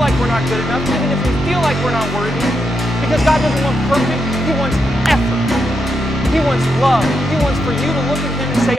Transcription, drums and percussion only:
0, 0, Header, 1, 2, 480
1, 0, Start_track
1, 0, Tempo, 768246
1, 58, Time_signature, 4, 2, 24, 8
1, 5478, End_track
2, 0, Start_track
2, 0, Title_t, "Drums"
2, 50, Note_on_c, 9, 51, 108
2, 53, Note_on_c, 9, 36, 122
2, 112, Note_off_c, 9, 51, 0
2, 115, Note_off_c, 9, 36, 0
2, 292, Note_on_c, 9, 51, 80
2, 354, Note_off_c, 9, 51, 0
2, 535, Note_on_c, 9, 51, 101
2, 549, Note_on_c, 9, 38, 113
2, 598, Note_off_c, 9, 51, 0
2, 611, Note_off_c, 9, 38, 0
2, 779, Note_on_c, 9, 36, 109
2, 779, Note_on_c, 9, 51, 74
2, 841, Note_off_c, 9, 51, 0
2, 842, Note_off_c, 9, 36, 0
2, 1019, Note_on_c, 9, 51, 115
2, 1081, Note_off_c, 9, 51, 0
2, 1256, Note_on_c, 9, 51, 93
2, 1318, Note_off_c, 9, 51, 0
2, 1396, Note_on_c, 9, 38, 38
2, 1458, Note_off_c, 9, 38, 0
2, 1500, Note_on_c, 9, 51, 116
2, 1514, Note_on_c, 9, 38, 123
2, 1562, Note_off_c, 9, 51, 0
2, 1576, Note_off_c, 9, 38, 0
2, 1742, Note_on_c, 9, 51, 84
2, 1804, Note_off_c, 9, 51, 0
2, 1983, Note_on_c, 9, 36, 116
2, 1983, Note_on_c, 9, 49, 118
2, 2045, Note_off_c, 9, 49, 0
2, 2046, Note_off_c, 9, 36, 0
2, 2227, Note_on_c, 9, 51, 85
2, 2290, Note_off_c, 9, 51, 0
2, 2462, Note_on_c, 9, 51, 108
2, 2475, Note_on_c, 9, 38, 115
2, 2524, Note_off_c, 9, 51, 0
2, 2538, Note_off_c, 9, 38, 0
2, 2705, Note_on_c, 9, 51, 81
2, 2767, Note_off_c, 9, 51, 0
2, 2946, Note_on_c, 9, 36, 105
2, 2948, Note_on_c, 9, 51, 98
2, 3008, Note_off_c, 9, 36, 0
2, 3010, Note_off_c, 9, 51, 0
2, 3185, Note_on_c, 9, 36, 112
2, 3188, Note_on_c, 9, 51, 83
2, 3248, Note_off_c, 9, 36, 0
2, 3250, Note_off_c, 9, 51, 0
2, 3425, Note_on_c, 9, 51, 112
2, 3439, Note_on_c, 9, 38, 126
2, 3488, Note_off_c, 9, 51, 0
2, 3501, Note_off_c, 9, 38, 0
2, 3665, Note_on_c, 9, 51, 82
2, 3728, Note_off_c, 9, 51, 0
2, 3904, Note_on_c, 9, 36, 113
2, 3904, Note_on_c, 9, 51, 106
2, 3967, Note_off_c, 9, 36, 0
2, 3967, Note_off_c, 9, 51, 0
2, 4145, Note_on_c, 9, 51, 82
2, 4208, Note_off_c, 9, 51, 0
2, 4381, Note_on_c, 9, 51, 108
2, 4395, Note_on_c, 9, 38, 116
2, 4444, Note_off_c, 9, 51, 0
2, 4458, Note_off_c, 9, 38, 0
2, 4623, Note_on_c, 9, 36, 106
2, 4625, Note_on_c, 9, 51, 85
2, 4685, Note_off_c, 9, 36, 0
2, 4687, Note_off_c, 9, 51, 0
2, 4859, Note_on_c, 9, 51, 98
2, 4921, Note_off_c, 9, 51, 0
2, 5094, Note_on_c, 9, 51, 86
2, 5156, Note_off_c, 9, 51, 0
2, 5231, Note_on_c, 9, 38, 35
2, 5294, Note_off_c, 9, 38, 0
2, 5337, Note_on_c, 9, 51, 123
2, 5351, Note_on_c, 9, 38, 120
2, 5400, Note_off_c, 9, 51, 0
2, 5414, Note_off_c, 9, 38, 0
2, 5478, End_track
0, 0, End_of_file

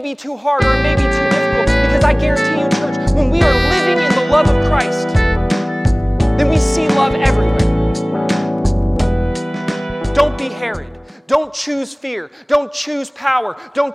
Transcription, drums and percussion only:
0, 0, Header, 1, 2, 480
1, 0, Start_track
1, 0, Tempo, 697674
1, 424, Time_signature, 4, 2, 24, 8
1, 9433, End_track
2, 0, Start_track
2, 0, Title_t, "Drums"
2, 426, Note_on_c, 9, 36, 103
2, 429, Note_on_c, 9, 42, 90
2, 494, Note_off_c, 9, 36, 0
2, 498, Note_off_c, 9, 42, 0
2, 669, Note_on_c, 9, 36, 100
2, 675, Note_on_c, 9, 42, 53
2, 675, Note_on_c, 9, 82, 57
2, 738, Note_off_c, 9, 36, 0
2, 744, Note_off_c, 9, 42, 0
2, 744, Note_off_c, 9, 82, 0
2, 903, Note_on_c, 9, 38, 108
2, 909, Note_on_c, 9, 42, 73
2, 972, Note_off_c, 9, 38, 0
2, 978, Note_off_c, 9, 42, 0
2, 1151, Note_on_c, 9, 42, 55
2, 1151, Note_on_c, 9, 82, 56
2, 1220, Note_off_c, 9, 42, 0
2, 1220, Note_off_c, 9, 82, 0
2, 1385, Note_on_c, 9, 42, 98
2, 1386, Note_on_c, 9, 36, 96
2, 1454, Note_off_c, 9, 42, 0
2, 1455, Note_off_c, 9, 36, 0
2, 1629, Note_on_c, 9, 82, 58
2, 1698, Note_off_c, 9, 82, 0
2, 1865, Note_on_c, 9, 42, 87
2, 1873, Note_on_c, 9, 38, 125
2, 1934, Note_off_c, 9, 42, 0
2, 1942, Note_off_c, 9, 38, 0
2, 2114, Note_on_c, 9, 82, 60
2, 2183, Note_off_c, 9, 82, 0
2, 2346, Note_on_c, 9, 36, 101
2, 2349, Note_on_c, 9, 42, 91
2, 2414, Note_off_c, 9, 36, 0
2, 2418, Note_off_c, 9, 42, 0
2, 2596, Note_on_c, 9, 42, 54
2, 2596, Note_on_c, 9, 82, 54
2, 2664, Note_off_c, 9, 42, 0
2, 2664, Note_off_c, 9, 82, 0
2, 2727, Note_on_c, 9, 38, 39
2, 2795, Note_off_c, 9, 38, 0
2, 2823, Note_on_c, 9, 38, 114
2, 2830, Note_on_c, 9, 42, 73
2, 2892, Note_off_c, 9, 38, 0
2, 2899, Note_off_c, 9, 42, 0
2, 3064, Note_on_c, 9, 36, 103
2, 3071, Note_on_c, 9, 42, 56
2, 3071, Note_on_c, 9, 82, 55
2, 3133, Note_off_c, 9, 36, 0
2, 3140, Note_off_c, 9, 42, 0
2, 3140, Note_off_c, 9, 82, 0
2, 3305, Note_on_c, 9, 42, 101
2, 3374, Note_off_c, 9, 42, 0
2, 3541, Note_on_c, 9, 36, 97
2, 3549, Note_on_c, 9, 82, 58
2, 3610, Note_off_c, 9, 36, 0
2, 3617, Note_off_c, 9, 82, 0
2, 3785, Note_on_c, 9, 42, 85
2, 3793, Note_on_c, 9, 38, 125
2, 3854, Note_off_c, 9, 42, 0
2, 3862, Note_off_c, 9, 38, 0
2, 4025, Note_on_c, 9, 36, 99
2, 4034, Note_on_c, 9, 82, 56
2, 4094, Note_off_c, 9, 36, 0
2, 4102, Note_off_c, 9, 82, 0
2, 4265, Note_on_c, 9, 36, 105
2, 4268, Note_on_c, 9, 42, 90
2, 4334, Note_off_c, 9, 36, 0
2, 4337, Note_off_c, 9, 42, 0
2, 4509, Note_on_c, 9, 36, 102
2, 4515, Note_on_c, 9, 42, 55
2, 4515, Note_on_c, 9, 82, 55
2, 4578, Note_off_c, 9, 36, 0
2, 4584, Note_off_c, 9, 42, 0
2, 4584, Note_off_c, 9, 82, 0
2, 4743, Note_on_c, 9, 38, 115
2, 4749, Note_on_c, 9, 42, 72
2, 4812, Note_off_c, 9, 38, 0
2, 4818, Note_off_c, 9, 42, 0
2, 4992, Note_on_c, 9, 42, 53
2, 4992, Note_on_c, 9, 82, 56
2, 5060, Note_off_c, 9, 42, 0
2, 5060, Note_off_c, 9, 82, 0
2, 5225, Note_on_c, 9, 36, 94
2, 5225, Note_on_c, 9, 42, 101
2, 5294, Note_off_c, 9, 36, 0
2, 5294, Note_off_c, 9, 42, 0
2, 5468, Note_on_c, 9, 82, 58
2, 5537, Note_off_c, 9, 82, 0
2, 5705, Note_on_c, 9, 42, 90
2, 5713, Note_on_c, 9, 38, 126
2, 5773, Note_off_c, 9, 42, 0
2, 5782, Note_off_c, 9, 38, 0
2, 5954, Note_on_c, 9, 82, 56
2, 6022, Note_off_c, 9, 82, 0
2, 6188, Note_on_c, 9, 42, 89
2, 6257, Note_off_c, 9, 42, 0
2, 6435, Note_on_c, 9, 42, 54
2, 6435, Note_on_c, 9, 82, 56
2, 6504, Note_off_c, 9, 42, 0
2, 6504, Note_off_c, 9, 82, 0
2, 6566, Note_on_c, 9, 38, 39
2, 6634, Note_off_c, 9, 38, 0
2, 6662, Note_on_c, 9, 38, 112
2, 6669, Note_on_c, 9, 42, 72
2, 6731, Note_off_c, 9, 38, 0
2, 6738, Note_off_c, 9, 42, 0
2, 6911, Note_on_c, 9, 42, 53
2, 6911, Note_on_c, 9, 82, 55
2, 6980, Note_off_c, 9, 42, 0
2, 6980, Note_off_c, 9, 82, 0
2, 7145, Note_on_c, 9, 42, 99
2, 7214, Note_off_c, 9, 42, 0
2, 7389, Note_on_c, 9, 82, 58
2, 7458, Note_off_c, 9, 82, 0
2, 7626, Note_on_c, 9, 42, 91
2, 7634, Note_on_c, 9, 38, 127
2, 7694, Note_off_c, 9, 42, 0
2, 7702, Note_off_c, 9, 38, 0
2, 7874, Note_on_c, 9, 82, 58
2, 7943, Note_off_c, 9, 82, 0
2, 9433, End_track
0, 0, End_of_file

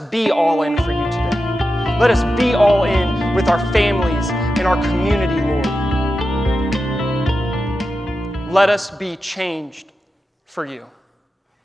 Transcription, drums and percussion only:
0, 0, Header, 1, 2, 480
1, 0, Start_track
1, 0, Tempo, 540541
1, 693, Time_signature, 4, 2, 24, 8
1, 10081, End_track
2, 0, Start_track
2, 0, Title_t, "Drums"
2, 692, Note_on_c, 9, 43, 99
2, 693, Note_on_c, 9, 36, 83
2, 781, Note_off_c, 9, 36, 0
2, 781, Note_off_c, 9, 43, 0
2, 1051, Note_on_c, 9, 43, 54
2, 1140, Note_off_c, 9, 43, 0
2, 1171, Note_on_c, 9, 38, 82
2, 1259, Note_off_c, 9, 38, 0
2, 1412, Note_on_c, 9, 43, 58
2, 1501, Note_off_c, 9, 43, 0
2, 1653, Note_on_c, 9, 43, 50
2, 1742, Note_off_c, 9, 43, 0
2, 1893, Note_on_c, 9, 36, 74
2, 1981, Note_off_c, 9, 36, 0
2, 2017, Note_on_c, 9, 43, 53
2, 2106, Note_off_c, 9, 43, 0
2, 2133, Note_on_c, 9, 38, 92
2, 2222, Note_off_c, 9, 38, 0
2, 2612, Note_on_c, 9, 43, 102
2, 2701, Note_off_c, 9, 43, 0
2, 2969, Note_on_c, 9, 43, 57
2, 3058, Note_off_c, 9, 43, 0
2, 3088, Note_on_c, 9, 38, 82
2, 3177, Note_off_c, 9, 38, 0
2, 3330, Note_on_c, 9, 43, 58
2, 3331, Note_on_c, 9, 36, 78
2, 3419, Note_off_c, 9, 43, 0
2, 3420, Note_off_c, 9, 36, 0
2, 3568, Note_on_c, 9, 43, 53
2, 3569, Note_on_c, 9, 36, 70
2, 3657, Note_off_c, 9, 43, 0
2, 3658, Note_off_c, 9, 36, 0
2, 3931, Note_on_c, 9, 43, 47
2, 4019, Note_off_c, 9, 43, 0
2, 4051, Note_on_c, 9, 38, 103
2, 4140, Note_off_c, 9, 38, 0
2, 4530, Note_on_c, 9, 43, 110
2, 4531, Note_on_c, 9, 36, 93
2, 4618, Note_off_c, 9, 43, 0
2, 4620, Note_off_c, 9, 36, 0
2, 4890, Note_on_c, 9, 43, 58
2, 4978, Note_off_c, 9, 43, 0
2, 5009, Note_on_c, 9, 38, 91
2, 5097, Note_off_c, 9, 38, 0
2, 5251, Note_on_c, 9, 43, 61
2, 5340, Note_off_c, 9, 43, 0
2, 5493, Note_on_c, 9, 43, 54
2, 5581, Note_off_c, 9, 43, 0
2, 5732, Note_on_c, 9, 36, 79
2, 5821, Note_off_c, 9, 36, 0
2, 5852, Note_on_c, 9, 43, 53
2, 5941, Note_off_c, 9, 43, 0
2, 5972, Note_on_c, 9, 38, 94
2, 6061, Note_off_c, 9, 38, 0
2, 6452, Note_on_c, 9, 43, 109
2, 6541, Note_off_c, 9, 43, 0
2, 6810, Note_on_c, 9, 43, 56
2, 6899, Note_off_c, 9, 43, 0
2, 6928, Note_on_c, 9, 38, 83
2, 7017, Note_off_c, 9, 38, 0
2, 7170, Note_on_c, 9, 43, 61
2, 7259, Note_off_c, 9, 43, 0
2, 7408, Note_on_c, 9, 36, 72
2, 7409, Note_on_c, 9, 48, 46
2, 7497, Note_off_c, 9, 36, 0
2, 7497, Note_off_c, 9, 48, 0
2, 7650, Note_on_c, 9, 47, 55
2, 7739, Note_off_c, 9, 47, 0
2, 7890, Note_on_c, 9, 45, 70
2, 7979, Note_off_c, 9, 45, 0
2, 8010, Note_on_c, 9, 45, 62
2, 8099, Note_off_c, 9, 45, 0
2, 8131, Note_on_c, 9, 43, 78
2, 8220, Note_off_c, 9, 43, 0
2, 8251, Note_on_c, 9, 43, 68
2, 8339, Note_off_c, 9, 43, 0
2, 10081, End_track
0, 0, End_of_file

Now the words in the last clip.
be all in for you today. Let us be all in with our families and our community, Lord. Let us be changed for you.